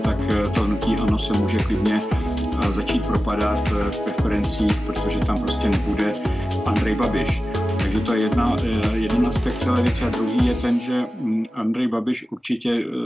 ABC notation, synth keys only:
X:1
M:4/4
L:1/8
Q:"Swing 16ths" 1/4=116
K:C#m
V:1 name="Synth keys"
[A,CEG]3 [A,CEG]2 [A,CEB]2 [A,CEA] | [B,DEG]3 [B,DEG]2 [B,DEG]3 | [B,DEG]3 [B,DEG]2 [B,DEG]3 | [A,CEG]3 [A,CEG]2 [A,CEG]3 |
[A,CEG]3 [A,CEG]2 [A,CEB]2 [A,CEA] | [B,DEG] z6 z |]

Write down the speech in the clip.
tak e, to hnutí ano se může klidně začít propadat v preferencích, protože tam prostě nebude Andrej Babiš. Takže to je jedna, jeden aspekt celé věci. A druhý je ten, že mm, Andrej Babiš určitě,